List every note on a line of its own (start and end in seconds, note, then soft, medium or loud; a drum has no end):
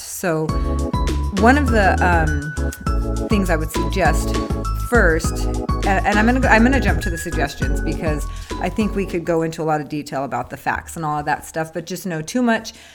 0.49 0.84 C#2 loud
0.49 0.90 B3 medium
0.49 0.90 C#4 medium
0.49 0.90 E4 medium
0.49 0.90 G#4 loud
0.49 0.58 C#6 loud
0.49 kick loud
0.49 closed hi-hat medium
0.49 shaker medium
0.64 shaker soft
0.79 closed hi-hat medium
0.79 shaker medium
0.93 1.29 C#2 loud
0.93 1.06 B3 medium
0.93 1.06 C#4 medium
0.93 1.07 E4 medium
0.93 1.07 G#4 medium
0.93 1.03 B5 medium
0.93 kick loud
0.93 shaker medium
1.08 snare loud
1.08 closed hi-hat medium
1.08 shaker medium
1.23 shaker medium
1.38 2.38 D#2 loud
1.38 1.51 B3 medium
1.38 1.51 C#4 medium
1.38 1.51 E4 medium
1.38 1.51 G#4 medium
1.38 1.47 C#6 medium
1.38 snare loud
1.38 closed hi-hat medium
1.38 shaker soft
1.53 shaker medium
1.67 2.09 B3 medium
1.67 2.09 C#4 medium
1.67 2.09 E4 medium
1.67 2.09 G#4 loud
1.67 1.77 E6 medium
1.67 kick loud
1.67 closed hi-hat medium
1.67 shaker medium
1.83 closed hi-hat medium
1.83 shaker medium
1.97 2.06 F#6 medium
1.97 closed hi-hat medium
2.12 2.25 B3 medium
2.12 2.25 C#4 medium
2.12 2.25 E4 medium
2.12 2.25 G#4 medium
2.12 kick medium
2.12 cross-stick loud
2.12 shaker medium
2.27 2.69 F#6 medium
2.27 closed hi-hat medium
2.27 shaker medium
2.42 closed hi-hat medium
2.42 shaker soft
2.57 2.69 C#2 medium
2.57 2.70 B3 medium
2.57 2.70 C#4 medium
2.57 2.70 E4 medium
2.57 2.70 G#4 medium
2.57 closed hi-hat medium
2.57 shaker soft
2.72 shaker medium
2.86 3.22 A1 loud
2.86 3.27 A3 medium
2.86 3.28 C#4 medium
2.86 3.28 E4 medium
2.86 3.28 G#4 loud
2.86 2.96 E6 loud
2.86 kick loud
2.86 closed hi-hat medium
2.86 shaker medium
3.02 shaker soft
3.16 closed hi-hat medium
3.16 shaker medium
3.31 3.66 G#1 medium
3.31 3.44 A3 medium
3.31 3.44 C#4 medium
3.31 3.44 E4 medium
3.31 3.44 G#4 medium
3.31 3.40 C#6 medium
3.31 kick loud
3.31 shaker medium
3.46 closed hi-hat medium
3.46 shaker medium
3.61 shaker medium
3.75 3.99 A1 loud
3.75 3.89 A3 medium
3.75 3.89 C#4 medium
3.75 3.89 E4 medium
3.75 3.89 G#4 medium
3.75 3.85 B5 medium
3.75 snare loud
3.75 closed hi-hat medium
3.75 shaker soft
3.91 shaker medium
4.05 4.41 A1 loud
4.05 4.46 A3 medium
4.05 4.46 C#4 medium
4.05 4.47 E4 medium
4.05 4.47 G#4 loud
4.05 4.14 C#6 medium
4.05 kick loud
4.05 closed hi-hat medium
4.05 high timbale medium
4.05 shaker medium
4.20 closed hi-hat medium
4.20 shaker medium
4.35 4.44 C#6 medium
4.35 snare loud
4.35 closed hi-hat medium
4.50 4.85 G#1 medium
4.50 4.63 A3 medium
4.50 4.63 C#4 medium
4.50 4.63 E4 medium
4.50 4.63 G#4 medium
4.50 kick loud
4.50 cross-stick loud
4.50 shaker medium
4.65 5.07 E6 medium
4.65 closed hi-hat medium
4.65 shaker medium
4.80 closed hi-hat medium
4.80 shaker medium
4.94 5.18 A1 loud
4.94 5.07 A3 medium
4.94 5.07 C#4 medium
4.94 5.08 E4 medium
4.94 5.08 G#4 medium
4.94 kick loud
4.94 closed hi-hat medium
4.94 high timbale medium
4.94 shaker soft
5.09 shaker medium
5.24 5.60 G#1 loud
5.24 5.65 B3 loud
5.24 5.65 D#4 medium
5.24 5.65 F#4 medium
5.24 5.65 G#4 loud
5.24 5.33 D#6 medium
5.24 kick loud
5.24 closed hi-hat medium
5.24 shaker medium
5.39 shaker soft
5.54 closed hi-hat medium
5.54 shaker medium
5.68 6.04 G#1 loud
5.68 5.82 B3 medium
5.68 5.82 D#4 medium
5.68 5.82 F#4 medium
5.68 5.82 G#4 medium
5.68 5.78 C#6 medium
5.68 kick loud
5.68 shaker medium
5.83 snare loud
5.83 closed hi-hat medium
5.83 shaker medium
5.98 shaker medium
6.13 7.13 A1 loud
6.13 6.26 B3 medium
6.13 6.26 D#4 medium
6.13 6.26 F#4 medium
6.13 6.26 G#4 medium
6.13 6.22 D#6 medium
6.13 snare loud
6.13 closed hi-hat medium
6.13 shaker medium
6.28 shaker medium
6.43 6.84 B3 medium
6.43 6.84 D#4 medium
6.43 6.84 F#4 medium
6.43 6.84 G#4 loud
6.43 6.52 F#6 medium
6.43 kick loud
6.43 closed hi-hat medium
6.43 shaker medium
6.58 closed hi-hat medium
6.58 shaker medium
6.73 6.82 G#6 medium
6.73 closed hi-hat medium
6.87 7.00 B3 medium
6.87 7.01 D#4 medium
6.87 7.01 F#4 medium
6.87 7.01 G#4 medium
6.87 kick loud
6.87 cross-stick loud
6.87 shaker medium
7.02 7.44 G#6 medium
7.02 closed hi-hat medium
7.02 shaker medium
7.17 closed hi-hat medium
7.17 shaker soft
7.32 7.44 G#1 medium
7.32 7.45 B3 medium
7.32 7.45 D#4 medium
7.32 7.45 F#4 medium
7.32 7.45 G#4 medium
7.32 closed hi-hat medium
7.32 shaker soft
7.47 shaker medium
7.62 7.97 F#1 loud
7.62 8.03 A3 medium
7.62 8.03 C#4 medium
7.62 8.03 F#4 medium
7.62 8.03 G#4 loud
7.62 7.71 F#6 loud
7.62 kick loud
7.62 closed hi-hat medium
7.62 shaker medium
7.77 closed hi-hat medium
7.77 shaker soft
7.92 closed hi-hat medium
7.92 shaker medium
8.06 8.42 E1 medium
8.06 8.19 A3 medium
8.06 8.19 C#4 medium
8.06 8.19 F#4 medium
8.06 8.20 G#4 medium
8.06 8.15 C#6 medium
8.06 kick loud
8.06 shaker medium
8.21 closed hi-hat medium
8.21 shaker medium
8.36 closed hi-hat medium
8.36 shaker medium
8.51 8.75 F#1 loud
8.51 8.64 A3 medium
8.51 8.64 C#4 medium
8.51 8.64 F#4 medium
8.51 8.64 G#4 medium
8.51 8.60 B5 medium
8.51 snare loud
8.51 closed hi-hat medium
8.51 shaker soft
8.66 shaker medium
8.80 9.16 F#1 loud
8.80 9.22 A3 medium
8.80 9.22 C#4 medium
8.80 9.22 F#4 medium
8.80 9.22 G#4 loud
8.80 8.90 C#6 medium
8.80 kick loud
8.80 closed hi-hat medium
8.80 high timbale medium
8.80 shaker medium
8.96 shaker medium
9.10 snare loud
9.10 closed hi-hat medium
9.10 shaker medium
9.25 9.61 E1 medium
9.25 9.38 A3 medium
9.25 9.38 C#4 medium
9.25 9.38 F#4 medium
9.25 9.38 G#4 medium
9.25 9.34 C#6 medium
9.25 kick loud
9.25 cross-stick medium
9.25 shaker medium
9.40 9.49 B5 medium
9.40 snare medium
9.40 closed hi-hat medium
9.40 shaker medium
9.55 closed hi-hat medium
9.55 shaker soft
9.70 9.94 F#1 loud
9.70 9.83 A3 medium
9.70 9.83 C#4 medium
9.70 9.83 F#4 medium
9.70 9.83 G#4 medium
9.70 9.79 C#6 medium
9.70 kick loud
9.70 closed hi-hat medium
9.70 high timbale medium
9.70 shaker soft
9.85 shaker medium